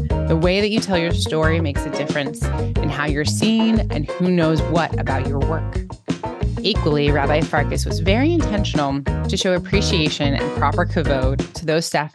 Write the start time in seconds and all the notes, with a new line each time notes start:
0.10 D#2 F#3 G#3 C#4 D#4 A#4, kick, closed hi-hat
0.27 muted clean electric guitar stroke, closed hi-hat
0.43 F#3, kick, closed hi-hat
0.60 muted fingered electric bass stroke, muted hollow-body jazz guitar stroke, closed hi-hat
0.76 muted hollow-body jazz guitar stroke, muted clean electric guitar stroke, snare, closed hi-hat
0.93 F#3 C#4 D#4 A#4, muted fingered electric bass stroke, closed hi-hat
1.10 F#2 G#3, kick, closed hi-hat
1.26 A#3, muted hollow-body jazz guitar stroke, closed hi-hat
1.42 F#2 A#3 F#4 C#5, muted hollow-body jazz guitar stroke, kick, closed hi-hat
1.60 F#3, muted hollow-body jazz guitar stroke
1.76 F#3 C#4 D#4 A#4, muted clean electric guitar stroke, kick, closed hi-hat
1.93 F#3 G#3 A#3 C#4 D#4 F#4 A#4 C#5, snare, closed hi-hat
2.09 muted hollow-body jazz guitar stroke, snare, closed hi-hat
2.26 A#3, muted hollow-body jazz guitar stroke, closed hi-hat
2.41 C#2 F#3 C#4 D#4 A#4, muted clean electric guitar stroke, closed hi-hat
2.58 G1 A#3, muted hollow-body jazz guitar stroke, closed hi-hat
2.75 G#1 F#3 G#3 C4 F4 A#4, kick, closed hi-hat
2.91 muted clean electric guitar stroke, closed hi-hat
3.08 F#3, muted fingered electric bass stroke, kick, closed hi-hat
3.25 G#2, muted hollow-body jazz guitar stroke, closed hi-hat
3.41 muted clean electric guitar stroke, muted hollow-body jazz guitar stroke, snare, closed hi-hat
3.59 F#3 C4 F4 A#4
3.74 G#1 G#3, muted hollow-body jazz guitar stroke, kick, closed hi-hat
3.90 A#3, muted hollow-body jazz guitar stroke, closed hi-hat
4.09 F#3 F4 C5, muted hollow-body jazz guitar stroke, closed hi-hat
4.25 F#3, muted hollow-body jazz guitar stroke, closed hi-hat
4.40 F#3 C4 F4 A#4, muted fingered electric bass stroke, muted clean electric guitar stroke, closed hi-hat
4.56 A#1 F#3 G#3 C4 F4 A#4 C5, kick, snare, closed hi-hat
4.73 muted hollow-body jazz guitar stroke, snare, closed hi-hat
4.90 G#1 A#3, muted hollow-body jazz guitar stroke, closed hi-hat
5.06 F#1 F#3 C4 F4 A#4, muted clean electric guitar stroke, closed hi-hat
5.24 G1 A#3, muted hollow-body jazz guitar stroke, closed hi-hat
5.41 G#1 F#3 G#3 C4 F4 A#4, kick, closed hi-hat
5.59 muted clean electric guitar stroke
5.75 F#3, kick, closed hi-hat
5.90 muted hollow-body jazz guitar stroke, muted fingered electric bass stroke, closed hi-hat
6.08 muted hollow-body jazz guitar stroke, muted clean electric guitar stroke, snare, closed hi-hat
6.23 F#3 C4 F4 A#4, muted fingered electric bass stroke, closed hi-hat
6.41 A#1 G#3, muted hollow-body jazz guitar stroke, kick, open hi-hat
6.57 A#3, muted hollow-body jazz guitar stroke, closed hi-hat
6.74 A#1 F#3 F4 C5, muted hollow-body jazz guitar stroke, kick, closed hi-hat
6.90 A#3, muted hollow-body jazz guitar stroke, closed hi-hat
7.07 F#1 F#3 C4 F4 A#4, muted clean electric guitar stroke, kick, closed hi-hat
7.23 G#1 F#3 G#3 C4 F4 A#4 C5, closed hi-hat
7.40 muted hollow-body jazz guitar stroke, snare, closed hi-hat
7.57 A#1 F#3 A#3 C4 F4 A#4, closed hi-hat
7.74 C2, muted hollow-body jazz guitar stroke, muted clean electric guitar stroke, closed hi-hat
7.90 G1 G#3, muted hollow-body jazz guitar stroke, closed hi-hat
8.06 G#1 G#3, kick, closed hi-hat
8.24 muted clean electric guitar stroke
8.40 F#3 B3 D#4 A#4, kick, closed hi-hat
8.57 A#1, kick, closed hi-hat
8.74 muted hollow-body jazz guitar stroke, muted clean electric guitar stroke, snare, closed hi-hat
8.90 muted hollow-body jazz guitar stroke, muted fingered electric bass stroke
9.06 D#2 F#3 G#3 B3 D#4 A#4, kick, closed hi-hat
9.23 A#3, muted hollow-body jazz guitar stroke, closed hi-hat
9.40 muted hollow-body jazz guitar stroke, closed hi-hat
9.56 F#3, muted hollow-body jazz guitar stroke, muted fingered electric bass stroke, closed hi-hat
9.72 D#2 F#3 B3 D#4 A#4, muted clean electric guitar stroke, kick, closed hi-hat
9.90 F#3 G#3 D#4 B4, muted hollow-body jazz guitar stroke, closed hi-hat
10.06 muted hollow-body jazz guitar stroke, muted fingered electric bass stroke, snare, closed hi-hat
10.24 A#1 A#3, muted hollow-body jazz guitar stroke
10.38 F#3 B3 D#4 A#4 B4, muted clean electric guitar stroke, open hi-hat
10.56 G1 A#3, muted hollow-body jazz guitar stroke, closed hi-hat
10.72 G#1 G#3, closed hi-hat
10.90 muted clean electric guitar stroke
11.04 F#3 B3 D#4 A#4, kick, closed hi-hat
11.22 B1, kick, closed hi-hat
11.39 muted hollow-body jazz guitar stroke, muted clean electric guitar stroke, snare, closed hi-hat
11.55 muted hollow-body jazz guitar stroke, muted fingered electric bass stroke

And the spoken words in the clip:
The way that you tell your story makes a difference in how you're seen and who knows what about your work. Equally, Rabbi Farkas was very intentional to show appreciation and proper kavod to those staff